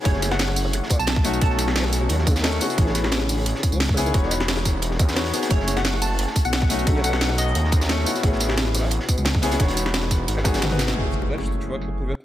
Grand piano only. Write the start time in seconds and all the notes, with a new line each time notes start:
0.03 A3 C#4 E4 G#4
1.24 A3 C#4 D#4 F#4
1.40 A3 C#4 D#4 A4
2.43 A3 C#4 D#4 A4
2.60 B3 C#4 E4 F#4
2.76 B3 C#4 E4 G#4
3.96 B3 C#4 E4 G#4
4.12 B3 D#4 F#4 C#5
5.16 B3 D#4 F#4 C#5
5.33 B3 D#4 F#4 G#4
5.49 A3 C#4 E4 G#4
6.69 A3 C#4 D#4 F#4
6.85 A3 C#4 D#4 A4
7.88 A3 C#4 D#4 A4
8.05 B3 C#4 E4 F#4
8.22 B3 C#4 E4 G#4
9.42 B3 C#4 E4 G#4
9.58 B3 D#4 F#4 C#5
10.44 B3 D#4 F#4 G#4
10.70 B3 D#4 F#4 B4
10.94 A3 C#4 E4 G#4